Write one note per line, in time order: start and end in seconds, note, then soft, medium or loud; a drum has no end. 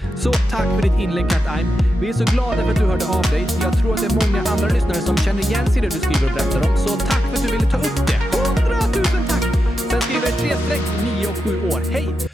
0.00 0.79 C#3 medium
0.00 0.56 F#3 medium
0.00 0.81 F#3 medium
0.00 4.66 A#3 medium
0.00 0.56 C#4 medium
0.00 0.81 F#4 medium
0.00 0.56 A#4 medium
0.00 0.56 C#5 medium
0.23 0.31 C#2 medium
0.34 kick loud
0.34 clap loud
0.58 0.67 F#1 medium
0.58 0.73 F#3 medium
0.58 0.73 C#4 medium
0.58 0.73 A#4 medium
0.58 0.73 C#5 medium
0.71 0.79 F#1 medium
0.83 4.66 D#3 medium
0.83 2.49 F3 medium
0.83 2.74 F3 medium
0.83 2.49 D#4 medium
0.83 2.74 F4 medium
0.83 2.49 A#4 medium
0.83 2.49 D#5 medium
0.83 kick loud
0.95 1.03 A#1 medium
1.19 1.27 A#1 medium
1.31 kick loud
1.31 clap loud
1.55 1.64 A#1 medium
1.68 1.76 A#1 medium
1.79 kick loud
1.92 2.00 A#1 medium
2.16 2.24 A#2 medium
2.27 kick loud
2.27 clap loud
2.52 2.61 G#1 medium
2.52 2.67 F3 medium
2.52 2.67 D#4 medium
2.52 2.67 A#4 medium
2.52 2.67 D#5 medium
2.64 2.73 A#1 medium
2.76 4.43 F#3 medium
2.76 4.68 F#3 medium
2.76 4.43 D#4 medium
2.76 2.85 F#4 medium
2.76 4.68 F#4 medium
2.76 4.43 A#4 medium
2.76 4.43 D#5 medium
2.76 kick loud
2.76 closed hi-hat soft
2.76 shaker soft
2.88 2.97 D#2 medium
2.88 2.97 A#3 medium
3.00 3.10 A#3 medium
3.00 open hi-hat loud
3.00 shaker medium
3.13 3.21 D#2 medium
3.13 3.22 A#3 medium
3.13 closed hi-hat medium
3.13 shaker medium
3.24 3.34 F#4 medium
3.24 kick loud
3.24 clap loud
3.24 closed hi-hat soft
3.24 shaker soft
3.37 3.46 A#3 medium
3.49 3.57 D#2 medium
3.49 3.58 A#3 medium
3.49 open hi-hat medium
3.49 shaker medium
3.61 3.69 D#2 medium
3.61 3.70 F#4 medium
3.61 closed hi-hat medium
3.61 shaker medium
3.73 3.82 A#3 medium
3.73 kick loud
3.73 closed hi-hat soft
3.73 shaker soft
3.85 3.94 D#1 medium
3.85 3.94 A#3 medium
3.97 4.06 F4 medium
3.97 open hi-hat medium
3.97 shaker medium
4.09 4.18 C#2 medium
4.09 4.18 A#3 medium
4.09 closed hi-hat medium
4.09 shaker medium
4.21 4.31 A#3 medium
4.21 kick loud
4.21 clap loud
4.21 closed hi-hat soft
4.21 shaker soft
4.34 4.43 F#4 medium
4.45 4.54 D#2 medium
4.45 4.60 F#3 medium
4.45 4.55 A#3 medium
4.45 4.60 D#4 medium
4.45 4.60 A#4 medium
4.45 4.60 D#5 medium
4.45 open hi-hat medium
4.45 shaker medium
4.58 4.66 D#2 medium
4.58 4.67 A#3 medium
4.58 closed hi-hat medium
4.58 shaker medium
4.70 8.53 C#3 medium
4.70 6.61 F3 medium
4.70 6.36 F3 medium
4.70 6.61 G#3 medium
4.70 6.36 C#4 medium
4.70 6.61 F4 medium
4.70 4.79 F4 medium
4.70 6.36 G#4 medium
4.70 6.36 C#5 medium
4.70 kick loud
4.70 closed hi-hat medium
4.70 shaker soft
4.82 4.90 C#2 medium
4.82 4.91 G#3 medium
4.94 5.03 G#3 medium
4.94 open hi-hat medium
4.94 shaker medium
5.06 5.15 C#2 medium
5.06 5.15 G#3 medium
5.06 closed hi-hat medium
5.06 shaker soft
5.18 5.27 D#4 medium
5.18 kick loud
5.18 clap loud
5.18 closed hi-hat medium
5.18 shaker soft
5.30 5.39 G#3 medium
5.42 5.51 C#2 medium
5.42 5.52 G#3 medium
5.42 open hi-hat medium
5.42 shaker medium
5.54 5.63 C#2 medium
5.54 5.63 F4 medium
5.54 closed hi-hat medium
5.54 shaker soft
5.66 5.76 G#3 medium
5.66 kick loud
5.66 closed hi-hat medium
5.66 shaker soft
5.79 5.87 C#2 medium
5.79 5.88 G#3 medium
5.91 6.00 G#3 medium
5.91 open hi-hat loud
5.91 shaker medium
6.03 6.11 C#2 medium
6.03 6.12 F#4 medium
6.03 closed hi-hat medium
6.03 shaker medium
6.15 6.24 G#3 medium
6.15 kick loud
6.15 clap loud
6.15 closed hi-hat medium
6.15 shaker soft
6.27 6.36 F4 loud
6.39 6.48 G#1 medium
6.39 6.54 F3 medium
6.39 6.48 G#3 medium
6.39 6.54 C#4 medium
6.39 6.54 G#4 medium
6.39 6.54 C#5 medium
6.39 open hi-hat medium
6.39 shaker medium
6.51 6.60 G#1 medium
6.51 6.60 G#3 medium
6.51 closed hi-hat medium
6.51 shaker soft
6.63 8.30 F#3 medium
6.63 8.55 F#3 medium
6.63 8.55 A#3 medium
6.63 8.30 C#4 medium
6.63 8.55 F#4 medium
6.63 8.30 A#4 medium
6.63 6.73 A#4 medium
6.63 8.30 C#5 medium
6.63 kick loud
6.63 closed hi-hat medium
6.63 shaker soft
6.76 6.84 F#1 medium
6.76 6.84 C#4 medium
6.87 6.97 C#4 medium
6.87 open hi-hat medium
6.87 shaker medium
6.99 7.08 F#1 medium
6.99 7.09 C#4 medium
6.99 closed hi-hat medium
6.99 shaker medium
7.11 7.21 A#4 medium
7.11 kick loud
7.11 clap loud
7.11 closed hi-hat medium
7.11 shaker soft
7.24 7.33 C#4 medium
7.36 7.45 F#1 medium
7.36 7.45 C#4 medium
7.36 open hi-hat medium
7.36 shaker medium
7.48 7.56 F#1 medium
7.48 7.57 A#4 medium
7.48 closed hi-hat medium
7.48 shaker medium
7.60 7.69 C#4 medium
7.60 kick loud
7.60 closed hi-hat medium
7.60 shaker soft
7.72 7.81 F#2 medium
7.72 7.81 C#4 medium
7.83 7.94 G#4 medium
7.83 open hi-hat medium
7.83 shaker medium
7.97 8.05 C#2 medium
7.97 8.05 C#4 medium
7.97 closed hi-hat medium
7.97 shaker soft
8.08 8.18 C#4 medium
8.08 kick loud
8.08 clap loud
8.08 closed hi-hat medium
8.08 shaker soft
8.21 8.30 A#4 loud
8.32 8.41 F#1 medium
8.32 8.47 F#3 medium
8.32 8.47 C#4 medium
8.32 8.42 C#4 medium
8.32 8.47 A#4 medium
8.32 8.47 C#5 medium
8.32 open hi-hat medium
8.32 shaker medium
8.45 8.53 F#1 medium
8.45 8.54 C#4 medium
8.45 closed hi-hat medium
8.45 shaker soft
8.57 10.48 D#3 medium
8.57 10.23 F3 medium
8.57 10.48 F3 medium
8.57 10.48 A#3 medium
8.57 10.23 D#4 medium
8.57 10.48 F4 medium
8.57 10.23 A#4 medium
8.57 8.66 A#4 medium
8.57 10.23 D#5 medium
8.57 kick loud
8.57 closed hi-hat medium
8.57 shaker soft
8.69 8.77 A#1 medium
8.69 8.78 A#3 medium
8.81 8.90 A#3 medium
8.81 kick medium
8.81 open hi-hat loud
8.81 shaker medium
8.93 9.02 A#1 medium
8.93 9.02 A#3 medium
8.93 cross-stick medium
8.93 closed hi-hat medium
8.93 shaker medium
9.05 9.15 F4 medium
9.05 kick loud
9.05 clap loud
9.05 closed hi-hat medium
9.05 shaker soft
9.18 9.26 A#3 medium
9.29 9.38 A#1 medium
9.29 9.39 A#3 medium
9.29 cross-stick medium
9.29 open hi-hat medium
9.29 shaker medium
9.42 9.50 A#1 medium
9.42 9.51 A#4 loud
9.42 closed hi-hat medium
9.42 shaker soft
9.53 9.63 A#3 medium
9.53 kick loud
9.53 closed hi-hat medium
9.53 shaker soft
9.66 9.74 A#1 medium
9.66 9.75 A#3 medium
9.78 9.87 A#3 medium
9.78 open hi-hat medium
9.78 shaker medium
9.90 9.98 A#1 medium
9.90 9.99 F#4 medium
9.90 closed hi-hat medium
9.90 shaker soft
10.02 10.11 A#3 medium
10.02 clap loud
10.02 closed hi-hat medium
10.02 shaker soft
10.14 10.23 D#4 loud
10.14 clap soft
10.26 10.35 A#1 medium
10.26 10.41 F3 medium
10.26 10.35 A#3 medium
10.26 10.41 D#4 medium
10.26 10.41 A#4 medium
10.26 10.41 D#5 loud
10.26 open hi-hat medium
10.26 shaker medium
10.38 10.47 A#2 medium
10.38 10.47 A#3 medium
10.38 closed hi-hat medium
10.38 shaker soft
10.50 12.28 D#2 medium
10.50 12.28 D#3 medium
10.50 12.28 F#3 medium
10.50 12.28 A#3 medium
10.50 12.28 D#4 medium
10.50 12.28 F#4 medium
10.50 10.60 F#4 medium
10.50 12.28 A#4 medium
10.50 11.38 A#4 loud
10.50 12.28 D#5 medium
10.50 downlifter medium
10.50 shaker soft
10.63 10.72 A#3 medium
10.74 10.84 A#3 medium
10.74 shaker medium
10.86 10.96 A#3 medium
10.86 shaker soft
10.98 11.08 F#4 medium
10.98 shaker soft
11.11 11.20 A#3 medium
11.23 11.32 A#3 medium
11.23 shaker medium
11.35 11.44 F#4 medium
11.35 shaker soft
11.47 11.56 A#3 medium
11.47 12.10 A#4 medium
11.47 shaker soft
11.60 11.68 A#3 medium
11.71 11.81 F4 medium
11.71 shaker medium
11.84 11.93 A#3 medium
11.84 shaker soft
11.95 12.05 A#3 medium
11.95 shaker soft
12.08 12.17 F#4 medium
12.20 12.28 A#3 medium
12.20 12.28 B4 medium
12.20 shaker medium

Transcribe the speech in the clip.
Så tack för ditt inlägg, Kat Aim. Vi är så glada för att du hörde av dig. Jag tror att det är många andra lyssnare som känner igen sig i det du skriver och berättar om, så tack för att du ville ta upp det tusen tack! Sen skriver 3-streck, 9 och 7 år. Hej!